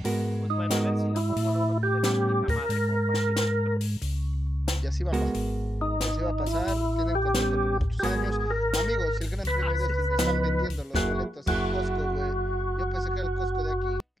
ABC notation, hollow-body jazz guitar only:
X:1
M:4/4
L:1/8
Q:"Swing" 1/4=90
K:F#mix
V:1 name="Hollow-body jazz guitar"
[G,B,FA] z [G,B,FA] z3 [=G,B,C] z | z6 z [G,B,FA]- | [G,B,FA]2 z4 [=G,B,C] z | [G,B,FA] z4 z [^E,B,D] z |
[F,A,EG] [F,A,EG]6- [F,A,EG] |]